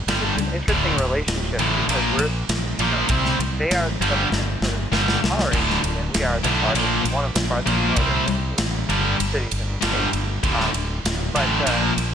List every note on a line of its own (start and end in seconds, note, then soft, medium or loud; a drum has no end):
0.07 0.31 G1 medium
0.07 0.33 G2 medium
0.07 0.33 D3 medium
0.07 0.34 G3 medium
0.07 snare loud
0.07 ride medium
0.37 0.61 C#2 medium
0.37 ride medium
0.68 0.92 D1 medium
0.68 0.93 D2 medium
0.68 0.93 A2 medium
0.68 0.94 D3 medium
0.68 kick loud
0.68 ride medium
0.97 1.22 D1 medium
0.97 ride medium
1.27 1.51 D1 medium
1.27 snare loud
1.27 ride medium
1.57 1.81 A1 medium
1.57 1.84 D2 medium
1.57 1.84 A2 medium
1.57 1.84 D3 medium
1.57 ride medium
1.88 2.12 A#1 medium
1.88 2.14 A#2 medium
1.88 2.14 F3 loud
1.88 2.14 A#3 loud
1.88 ride medium
2.18 2.42 A#1 medium
2.18 ride medium
2.49 2.73 A#1 medium
2.49 snare loud
2.49 ride medium
2.79 3.03 A#1 medium
2.79 3.05 A#2 medium
2.79 3.05 F3 medium
2.79 3.05 A#3 loud
2.79 ride medium
3.09 3.34 C2 medium
3.09 3.35 C3 medium
3.09 3.35 G3 medium
3.09 3.36 C4 medium
3.09 kick loud
3.09 ride medium
3.25 snare soft
3.39 3.64 C2 medium
3.39 ride medium
3.71 3.95 A1 medium
3.71 snare loud
3.71 ride medium
4.00 4.25 G1 medium
4.00 4.26 G2 medium
4.00 4.26 D3 medium
4.00 4.26 G3 medium
4.00 ride medium
4.32 4.56 G1 medium
4.32 snare medium
4.61 4.86 G1 medium
4.61 snare medium
4.92 5.16 G1 medium
4.92 5.17 G2 medium
4.92 5.17 D3 medium
4.92 5.17 G3 loud
4.92 snare medium
5.08 snare medium
5.24 5.47 C2 medium
5.24 snare medium
5.39 snare medium
5.52 5.77 D1 medium
5.52 5.77 D2 medium
5.52 5.78 A2 medium
5.52 5.78 D3 medium
5.52 kick loud
5.52 ride medium
5.52 splash medium
5.70 snare soft
5.84 6.08 D1 medium
5.84 ride medium
6.14 6.39 D1 medium
6.14 snare loud
6.14 ride medium
6.43 6.69 B1 medium
6.43 6.69 D2 medium
6.43 6.69 A2 medium
6.43 6.69 D3 medium
6.43 ride medium
6.74 6.99 A#1 medium
6.74 7.00 A#2 medium
6.74 7.00 F3 loud
6.74 7.00 A#3 loud
6.74 ride medium
7.05 7.29 A#1 medium
7.05 ride medium
7.35 7.60 A#1 medium
7.35 snare loud
7.35 ride medium
7.66 7.91 A#1 medium
7.66 7.91 A#2 loud
7.66 7.92 F3 medium
7.66 7.92 A#3 loud
7.66 ride medium
7.96 8.21 C2 medium
7.96 8.23 C3 medium
7.96 8.23 G3 medium
7.96 8.23 C4 medium
7.96 kick loud
7.96 ride medium
8.28 8.52 C2 medium
8.28 ride medium
8.58 8.83 A1 medium
8.58 snare loud
8.58 ride medium
8.89 9.13 G1 medium
8.89 9.14 G2 medium
8.89 9.14 D3 medium
8.89 9.15 G3 medium
8.89 ride medium
9.20 9.44 G1 medium
9.20 ride medium
9.51 9.76 G1 medium
9.51 ride medium
9.81 10.06 G1 medium
9.81 10.06 G2 medium
9.81 10.06 D3 medium
9.81 10.07 G3 medium
9.81 snare loud
9.81 ride loud
10.13 10.37 G1 medium
10.13 ride medium
10.43 10.67 D1 medium
10.43 10.68 D2 medium
10.43 10.68 A2 medium
10.43 10.68 D3 loud
10.43 kick loud
10.43 ride medium
10.60 snare soft
10.74 10.98 D1 medium
10.74 ride medium
11.05 11.29 D1 medium
11.05 snare loud
11.05 ride loud
11.36 11.60 A1 medium
11.36 11.60 D2 medium
11.36 11.61 A2 medium
11.36 11.61 D3 loud
11.36 ride medium
11.67 11.91 A#1 medium
11.67 11.91 A#2 loud
11.67 11.91 F3 medium
11.67 11.91 A#3 loud
11.67 ride medium
11.97 12.13 A#1 medium
11.97 ride medium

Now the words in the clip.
it's an interesting relationship because we're, you know, they are the Southern Minnesota Municipal Power Agency, and we are the farthest, one of the farthest northern Minnesota cities in the state. Um, but, uh,